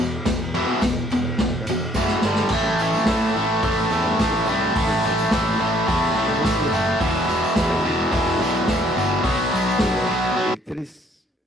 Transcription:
Already playing: E2 B2
0.00 E1
0.25 E1 E2 B2, kick, snare, ride, tambourine
0.54 E2 B2 E3, ride
0.82 E1 E2 B2, kick, snare, ride, tambourine
1.10 E1 E2 B2, ride, tambourine
1.38 E1 E2 B2, kick, snare, ride, tambourine
1.67 E1 E2 B2, ride, tambourine
1.94 F#1 E2 B2 E3, kick, snare, tambourine
2.08 snare
2.21 G1 G2 D3, snare, tambourine
2.26 G3
2.35 snare
2.49 A1, kick, crash, tambourine
2.53 A2 E3 A3
2.79 A2 E3 A3, tambourine
2.93 tambourine
3.05 A2 E3 A3, kick, snare, open hi-hat, tambourine
3.36 A1 A2 E3 A3
3.50 tambourine
3.63 A1 A2 E3 A3, kick, open hi-hat, tambourine
3.90 E2 A2 E3 A3, tambourine
4.05 tambourine
4.19 A1 A2 E3 A3, kick, snare, open hi-hat, tambourine
4.46 C2 A2 E3 A3, tambourine
4.61 tambourine
4.74 A1 A2 E3 A3, kick, open hi-hat, tambourine
5.03 A1 A2 E3 A3, tambourine
5.18 tambourine
5.31 A1 A2 E3 A3, kick, snare, open hi-hat, tambourine
5.59 A1 A2 E3 A3
5.75 tambourine
5.87 E2 A2 E3 A3, kick, open hi-hat, tambourine
6.15 C2 A2 E3 A3
6.30 tambourine
6.42 A1 A2 E3 A3, kick, snare, open hi-hat, tambourine
6.72 F#1 A2 E3 A3, tambourine
6.86 tambourine
7.00 E1 E2 B2 E3, kick, open hi-hat, tambourine
7.28 E2 B2 E3, tambourine
7.44 tambourine
7.55 E2 B2 E3, kick, snare, open hi-hat, tambourine
7.84 E1 E2 B2 E3
8.01 tambourine
8.12 E1 E2 B2 E3, kick, open hi-hat, tambourine
8.39 B1 E2 B2 E3, tambourine
8.58 tambourine
8.67 E1 E2 B2 E3, kick, snare, open hi-hat, tambourine
8.95 G1 E2 B2 E3, tambourine
9.13 tambourine
9.23 B1 B2 F#3 B3, kick, open hi-hat, tambourine
9.42 tambourine
9.51 B1 B2 F#3 B3
9.55 tambourine
9.70 tambourine
9.79 B1 B2 F#3 B3, kick, snare, open hi-hat
9.83 tambourine
9.97 tambourine
10.07 B1 B2 F#3 B3
10.12 tambourine
10.25 tambourine
10.35 B2 F#3 B3

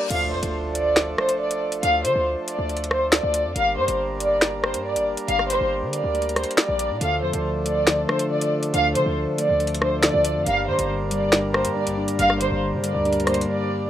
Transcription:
Already playing: reverse cymbal
0.10 D2 F3 A3 D4 A4 F5, closed hi-hat, crash, impact
0.32 F2 C5
0.43 D2, closed hi-hat
0.75 D5, closed hi-hat
0.96 finger snap, snare, closed hi-hat
1.18 C5, cross-stick
1.29 closed hi-hat
1.40 D5
1.51 closed hi-hat
1.72 closed hi-hat
1.83 D2 F5, closed hi-hat
2.05 D3 C5, closed hi-hat
2.15 D2
2.48 D5, closed hi-hat
2.59 D2
2.69 closed hi-hat
2.77 closed hi-hat
2.84 closed hi-hat
2.91 C5, cross-stick
3.12 D5, finger snap, snare, closed hi-hat
3.23 D2
3.34 closed hi-hat
3.45 F2
3.56 G1 G3 A#3 D4 A#4 F5, closed hi-hat
3.77 G2 C5
3.88 G1, closed hi-hat
4.20 D5, closed hi-hat
4.41 finger snap, snare, closed hi-hat
4.64 C5, cross-stick
4.74 G2, closed hi-hat
4.85 D5
4.96 G1, closed hi-hat
5.17 closed hi-hat
5.28 G1 F5, closed hi-hat
5.39 cross-stick
5.50 C5, closed hi-hat
5.61 G1
5.82 D3
5.93 D5, closed hi-hat
6.04 D2
6.15 closed hi-hat
6.22 closed hi-hat
6.29 closed hi-hat
6.36 C5, cross-stick, closed hi-hat
6.44 closed hi-hat
6.51 closed hi-hat
6.57 D5, finger snap, snare, closed hi-hat
6.69 A#1
6.79 closed hi-hat
6.90 A#2
7.01 D2 D3 F3 A3 A4 F5, closed hi-hat
7.23 F2 F3 C5
7.33 D2, closed hi-hat
7.45 D3
7.65 A3 D5, closed hi-hat
7.87 D3, finger snap, snare, closed hi-hat
8.09 D4 C5, cross-stick
8.19 closed hi-hat
8.31 D3 D5
8.41 closed hi-hat
8.52 D5
8.63 closed hi-hat
8.74 D2 D3 F5, closed hi-hat
8.95 D3 F3 C5, closed hi-hat
9.06 D2
9.17 D3
9.38 A3 D5, closed hi-hat
9.49 D2
9.60 D3, closed hi-hat
9.67 closed hi-hat
9.74 closed hi-hat
9.82 D4 C5, cross-stick
10.03 D3 D5, finger snap, snare, closed hi-hat
10.14 D2
10.25 D5, closed hi-hat
10.36 F2
10.46 G1 G2 G3 A#3 D4 A#4 F5, closed hi-hat
10.68 G2 D3 C5
10.79 G1, closed hi-hat
10.89 G2
11.11 G3 D5, closed hi-hat
11.32 G2, finger snap, snare, closed hi-hat
11.54 A#3 C5, cross-stick
11.65 G2, closed hi-hat
11.76 G2 D5
11.87 G1, closed hi-hat
11.98 D4
12.08 closed hi-hat
12.19 G1 G2 F5, closed hi-hat
12.30 cross-stick
12.41 D3 C5, closed hi-hat
12.51 G1
12.62 G2
12.73 D3
12.84 G3 D5, closed hi-hat
12.95 D2
13.05 G2, closed hi-hat
13.13 closed hi-hat
13.20 closed hi-hat
13.27 A#3 C5, cross-stick, closed hi-hat
13.34 closed hi-hat
13.41 closed hi-hat
13.48 G2 D5
13.70 D4

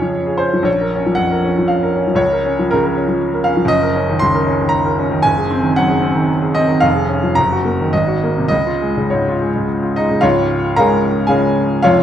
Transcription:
Already playing: F2 C#3 F3 C#4 G#4 C#5 F5
0.02 F3
0.27 G#4
0.38 C#4 C5
0.53 F3
0.63 A#1 C#5
0.81 A#4
0.96 C#4
1.06 F3
1.15 F2 F#5
1.31 A#4
1.45 C#4
1.58 F3
1.68 F5
1.83 A#4
1.96 C#4
2.07 F3
2.15 C#2 C#5
2.32 A#4
2.46 C#4
2.59 F3
2.71 C#3 A#4
2.86 A#4
2.97 C#4
3.08 F3
3.34 A#4
3.44 C#4 F5
3.57 F3
3.65 F#1 D#5
3.82 A#4
3.95 C#4
4.09 D#3
4.19 C#2 C6
4.35 A#4
4.47 C#4
4.61 D#3
4.69 A#5
4.85 A#4
4.99 C#4
5.11 D#3
5.22 F#1 G#5
5.38 G#4
5.51 C4
5.63 D#3
5.76 F#2 F#5
5.89 G#4
6.02 C4
6.15 D#3
6.42 G#4
6.55 C4 D#5
6.68 D#3
6.80 F1 F5
6.95 G#4
7.09 C#4
7.24 F3
7.35 F#1 A#5
7.52 F#4
7.65 A#3
7.81 D#3
7.93 G#1 D#5
8.07 F#4
8.24 A#3
8.38 C3
8.48 C#2 D#5
8.67 F4
8.82 G#3
8.97 C#3
9.10 G#2 C#5
9.29 F4
9.41 G#3
9.56 C#3
9.83 F4
9.96 G#3 D#4 D#5
10.11 C#3
10.21 C#1 C#2 F4 C#5 F5
10.76 C#3 G#3 C#4 A#4 F5 A#5
11.27 C#3 G#3 C#4 G#4 F5 G#5
11.82 F1 F2 F4 C#5 F5

